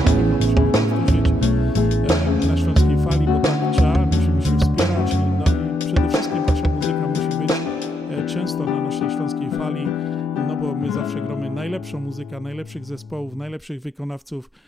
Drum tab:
HH |x-x-x-x-x-xxx-x-|x-x-x-x-x-x-x-x-|x-x-x-x-x-xxx-x-|----------------|
SD |----o-------o---|----o-------o---|----o-------o---|----------------|
BD |o--o--oo--------|o-----oo---o----|o--o--oo--------|----------------|

HH |----------------|
SD |----------------|
BD |----------------|